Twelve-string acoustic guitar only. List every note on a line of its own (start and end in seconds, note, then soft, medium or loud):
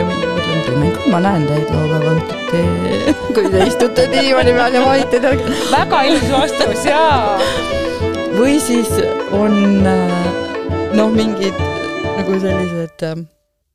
0.08 0.15 D3 medium
0.08 0.15 A3 medium
0.08 0.14 D4 medium
0.08 0.13 E4 medium
0.14 0.31 A3 soft
0.14 0.30 D4 soft
0.14 0.29 E4 medium
0.30 0.37 A3 soft
0.30 0.37 D4 soft
0.30 0.37 E4 soft
0.37 0.52 A2 medium
0.37 0.51 D3 medium
0.37 0.52 A3 medium
0.37 0.53 D4 medium
0.37 0.53 E4 medium
0.52 0.60 D3 medium
0.52 0.60 A3 medium
0.52 0.60 D4 medium
0.52 0.58 E4 medium
0.59 0.75 A3 soft
0.59 0.74 D4 soft
0.59 0.73 E4 medium
0.74 0.81 A3 soft
0.74 0.82 D4 soft
0.74 0.82 E4 soft
0.82 0.97 A2 medium
0.82 0.95 D3 medium
0.82 0.96 A3 medium
0.82 0.97 D4 medium
0.82 0.97 E4 medium
0.96 1.04 D3 medium
0.96 1.05 A3 soft
0.96 1.04 D4 medium
0.96 1.02 E4 medium
1.04 1.20 A3 soft
1.04 1.19 D4 medium
1.04 1.18 E4 medium
1.19 1.27 A3 soft
1.19 1.27 D4 medium
1.19 1.27 E4 medium
1.27 1.42 A2 medium
1.27 1.41 D3 medium
1.27 1.42 A3 medium
1.27 1.43 D4 medium
1.27 1.43 E4 medium
1.42 1.50 D3 soft
1.42 1.50 A3 medium
1.42 1.50 D4 medium
1.42 1.49 E4 medium
1.50 1.66 A3 soft
1.50 1.65 D4 soft
1.50 1.64 E4 medium
1.65 1.73 A3 soft
1.65 1.72 D4 soft
1.65 1.72 E4 medium
1.73 1.85 G3 medium
1.73 1.87 B3 medium
1.73 1.88 D4 medium
1.73 1.88 G4 medium
1.87 1.94 G3 medium
1.87 1.95 B3 medium
1.87 1.94 D4 medium
1.87 1.93 G4 medium
1.95 2.10 B3 soft
1.95 2.09 D4 soft
1.95 2.08 G4 medium
2.09 2.16 B3 soft
2.09 2.17 D4 soft
2.09 2.17 G4 medium
2.16 2.30 G3 medium
2.16 2.31 B3 medium
2.16 2.32 D4 medium
2.16 2.33 G4 medium
2.32 2.39 G3 medium
2.32 2.40 B3 medium
2.32 2.38 D4 medium
2.32 2.37 G4 medium
2.38 2.55 B3 soft
2.38 2.53 D4 soft
2.38 2.52 G4 soft
2.53 2.60 B3 soft
2.53 2.61 D4 soft
2.53 2.61 G4 soft
2.61 2.75 G3 medium
2.61 2.76 B3 medium
2.61 2.77 D4 medium
2.61 2.77 G4 medium
2.76 2.84 G3 medium
2.76 2.84 B3 medium
2.76 2.84 D4 medium
2.76 2.83 G4 medium
2.84 2.99 B3 soft
2.84 2.98 D4 medium
2.84 2.97 G4 medium
2.98 3.06 B3 soft
2.98 3.06 D4 medium
2.98 3.06 G4 medium
3.06 3.20 G3 medium
3.06 3.21 B3 medium
3.06 3.22 D4 medium
3.06 3.23 G4 medium
3.22 3.29 G3 medium
3.22 3.30 B3 medium
3.22 3.29 D4 medium
3.22 3.27 G4 medium
3.29 3.45 B3 soft
3.29 3.44 D4 soft
3.29 3.43 G4 medium
3.44 3.51 B3 soft
3.44 3.52 D4 soft
3.44 3.52 G4 medium
3.52 3.67 A2 medium
3.52 3.64 E3 medium
3.52 3.66 B3 medium
3.52 3.66 C#4 medium
3.52 3.67 E4 medium
3.66 3.74 E3 medium
3.66 3.74 B3 medium
3.66 3.74 C#4 medium
3.66 3.72 E4 medium
3.74 3.89 B3 soft
3.74 3.88 C#4 soft
3.74 3.87 E4 soft
3.88 3.96 B3 soft
3.88 3.96 C#4 soft
3.88 3.96 E4 soft
3.97 4.12 A2 medium
3.97 4.09 E3 medium
3.97 4.11 B3 medium
3.97 4.11 C#4 medium
3.97 4.12 E4 medium
4.11 4.19 E3 medium
4.11 4.19 B3 medium
4.11 4.19 C#4 medium
4.11 4.18 E4 medium
4.19 4.35 B3 soft
4.19 4.34 C#4 soft
4.19 4.32 E4 medium
4.33 4.41 B3 soft
4.33 4.42 C#4 soft
4.33 4.41 E4 soft
4.42 4.57 A2 medium
4.42 4.56 E3 medium
4.42 4.57 B3 medium
4.42 4.57 C#4 medium
4.42 4.58 E4 medium
4.57 4.64 E3 medium
4.57 4.65 B3 medium
4.57 4.64 C#4 medium
4.57 4.63 E4 medium
4.64 4.80 B3 soft
4.64 4.79 C#4 soft
4.64 4.78 E4 medium
4.79 4.87 B3 soft
4.79 4.87 C#4 medium
4.79 4.86 E4 medium
4.87 5.02 A2 medium
4.87 5.01 E3 medium
4.87 5.02 B3 medium
4.87 5.02 C#4 medium
4.87 5.03 E4 medium
5.02 5.09 E3 soft
5.02 5.10 B3 medium
5.02 5.10 C#4 medium
5.02 5.09 E4 medium
5.10 5.25 B3 soft
5.10 5.24 C#4 soft
5.10 5.23 E4 soft
5.24 5.31 B3 soft
5.24 5.31 C#4 soft
5.24 5.31 E4 medium
5.31 5.46 A2 medium
5.31 5.45 E3 medium
5.31 5.46 B3 medium
5.31 5.47 C#4 medium
5.31 5.47 E4 medium
5.46 5.54 E3 medium
5.46 5.54 B3 medium
5.46 5.54 C#4 medium
5.46 5.53 E4 medium
5.54 5.69 B3 soft
5.54 5.68 C#4 soft
5.54 5.67 E4 soft
5.68 5.76 B3 soft
5.68 5.76 C#4 soft
5.68 5.76 E4 soft
5.76 5.91 A2 medium
5.76 5.89 E3 medium
5.76 5.91 B3 medium
5.76 5.91 C#4 medium
5.76 5.92 E4 medium
5.90 5.98 E3 medium
5.90 5.99 B3 medium
5.90 5.98 C#4 medium
5.90 5.97 E4 medium
5.98 6.14 B3 soft
5.98 6.13 C#4 soft
5.98 6.12 E4 medium
6.13 6.21 B3 soft
6.13 6.21 C#4 soft
6.13 6.21 E4 soft
6.21 6.36 A2 medium
6.21 6.35 E3 medium
6.21 6.36 B3 medium
6.21 6.37 C#4 medium
6.21 6.37 E4 medium
6.36 6.44 E3 medium
6.36 6.44 B3 medium
6.36 6.45 C#4 medium
6.36 6.43 E4 medium
6.44 6.60 B3 soft
6.44 6.60 C#4 soft
6.44 6.58 E4 medium
6.60 6.66 B3 soft
6.60 6.67 C#4 medium
6.60 6.67 E4 soft
6.66 6.81 A2 medium
6.66 6.79 E3 medium
6.66 6.80 B3 medium
6.66 6.81 C#4 medium
6.66 6.82 E4 medium
6.81 6.88 E3 medium
6.81 6.89 B3 medium
6.81 6.89 C#4 medium
6.81 6.88 E4 medium
6.89 7.04 B3 soft
6.89 7.03 C#4 soft
6.89 7.02 E4 soft
7.03 7.10 B3 soft
7.03 7.11 C#4 soft
7.03 7.10 E4 medium
7.10 7.24 G3 medium
7.10 7.25 B3 medium
7.10 7.26 E4 medium
7.10 7.26 G4 medium
7.25 7.33 G3 medium
7.25 7.33 B3 medium
7.25 7.33 E4 medium
7.25 7.32 G4 medium
7.33 7.49 B3 soft
7.33 7.48 E4 soft
7.33 7.46 G4 medium
7.48 7.56 B3 soft
7.48 7.56 E4 soft
7.48 7.55 G4 medium
7.56 7.70 G3 medium
7.56 7.71 B3 medium
7.56 7.71 E4 medium
7.56 7.72 G4 medium
7.71 7.78 G3 medium
7.71 7.79 B3 medium
7.71 7.78 E4 medium
7.71 7.77 G4 medium
7.78 7.94 B3 soft
7.78 7.93 E4 medium
7.78 7.92 G4 medium
7.93 8.00 B3 soft
7.93 8.01 E4 soft
7.93 8.01 G4 soft
8.02 8.15 G3 medium
8.02 8.16 B3 medium
8.02 8.16 E4 medium
8.02 8.17 G4 medium
8.16 8.23 G3 soft
8.16 8.24 B3 medium
8.16 8.23 E4 medium
8.16 8.21 G4 medium
8.23 8.39 B3 soft
8.23 8.38 E4 soft
8.23 8.37 G4 medium
8.38 8.44 B3 soft
8.38 8.46 E4 soft
8.38 8.45 G4 medium
8.45 8.59 G3 medium
8.45 8.60 B3 medium
8.45 8.61 E4 medium
8.45 8.61 G4 medium
8.61 8.68 G3 medium
8.61 8.68 B3 medium
8.61 8.68 E4 medium
8.61 8.67 G4 medium
8.68 8.84 B3 soft
8.68 8.83 E4 soft
8.68 8.82 G4 soft
8.83 8.90 B3 soft
8.83 8.90 E4 medium
8.83 8.90 G4 medium
8.90 9.05 A2 medium
8.90 9.03 G3 medium
8.90 9.03 C#4 medium
8.90 9.05 E4 medium
8.90 9.05 G4 medium
9.04 9.12 G3 medium
9.04 9.12 C#4 medium
9.04 9.12 E4 medium
9.04 9.11 G4 medium
9.12 9.28 C#4 soft
9.12 9.27 E4 soft
9.12 9.26 G4 medium
9.27 9.33 C#4 soft
9.27 9.33 E4 soft
9.27 9.33 G4 medium
9.33 9.49 A2 medium
9.33 9.48 G3 medium
9.33 9.49 C#4 medium
9.33 9.49 E4 medium
9.33 9.50 G4 medium
9.49 9.57 G3 medium
9.49 9.57 C#4 medium
9.49 9.56 E4 medium
9.49 9.55 G4 medium
9.56 9.72 C#4 soft
9.56 9.71 E4 soft
9.56 9.70 G4 medium
9.71 9.79 C#4 soft
9.71 9.79 E4 soft
9.71 9.79 G4 soft
9.79 9.94 A2 medium
9.79 9.93 G3 medium
9.79 9.94 C#4 medium
9.79 9.95 E4 medium
9.79 9.95 G4 medium
9.94 10.02 G3 medium
9.94 10.02 C#4 medium
9.94 10.01 E4 medium
9.94 10.00 G4 medium
10.01 10.17 C#4 medium
10.01 10.16 E4 soft
10.01 10.15 G4 medium
10.16 10.23 C#4 soft
10.16 10.23 E4 medium
10.16 10.24 G4 medium
10.23 10.39 A2 medium
10.23 10.38 G3 medium
10.23 10.38 C#4 medium
10.23 10.39 E4 medium
10.23 10.40 G4 medium
10.39 10.47 G3 soft
10.39 10.47 C#4 medium
10.39 10.47 E4 medium
10.39 10.45 G4 medium
10.47 10.63 C#4 soft
10.47 10.62 E4 soft
10.47 10.60 G4 soft
10.61 10.70 C#4 soft
10.61 10.69 E4 soft
10.61 10.69 G4 soft
10.69 10.84 D2 medium
10.69 10.85 A2 medium
10.69 10.83 D3 medium
10.69 10.84 D4 medium
10.69 10.85 E4 medium
10.69 10.85 F#4 medium
10.85 10.92 D3 medium
10.85 10.92 D4 medium
10.85 10.91 E4 medium
10.85 10.91 F#4 medium
10.92 11.07 D3 soft
10.92 11.07 D4 soft
10.92 11.06 E4 soft
10.92 11.05 F#4 medium
11.06 11.14 D3 soft
11.06 11.14 D4 soft
11.06 11.14 E4 soft
11.06 11.14 F#4 medium
11.14 11.29 D2 medium
11.14 11.29 A2 medium
11.14 11.28 D3 medium
11.14 11.29 D4 medium
11.14 11.29 E4 medium
11.14 11.30 F#4 medium
11.29 11.36 D3 medium
11.29 11.37 D4 medium
11.29 11.36 E4 medium
11.29 11.35 F#4 medium
11.36 11.52 D3 soft
11.36 11.51 D4 soft
11.36 11.51 E4 soft
11.36 11.50 F#4 soft
11.51 11.58 D3 soft
11.51 11.58 D4 soft
11.51 11.58 E4 soft
11.51 11.59 F#4 soft
11.58 11.74 D2 medium
11.58 11.74 A2 medium
11.58 11.72 D3 medium
11.58 11.73 D4 medium
11.58 11.74 E4 medium
11.58 11.74 F#4 medium
11.73 11.81 D3 soft
11.73 11.81 D4 medium
11.73 11.81 E4 medium
11.73 11.80 F#4 soft
11.81 11.96 D3 soft
11.81 11.95 D4 soft
11.81 11.95 E4 soft
11.81 11.94 F#4 medium
11.95 12.02 D3 soft
11.95 12.03 D4 medium
11.95 12.03 E4 medium
11.95 12.03 F#4 medium
12.03 12.18 D2 medium
12.03 12.18 A2 medium
12.03 12.16 D3 medium
12.03 12.17 D4 medium
12.03 12.18 E4 medium
12.03 12.18 F#4 medium
12.17 12.25 D3 medium
12.17 12.26 D4 medium
12.17 12.24 E4 medium
12.17 12.24 F#4 medium
12.25 12.42 D3 soft
12.25 12.41 D4 soft
12.25 12.40 E4 soft
12.25 12.39 F#4 soft
12.41 12.48 D3 soft
12.41 12.48 D4 soft
12.41 12.49 E4 soft
12.41 12.48 F#4 medium
12.48 12.60 D2 medium
12.48 12.61 A2 medium
12.48 12.61 D3 medium
12.48 12.61 D4 medium
12.48 12.61 E4 medium
12.48 12.62 F#4 medium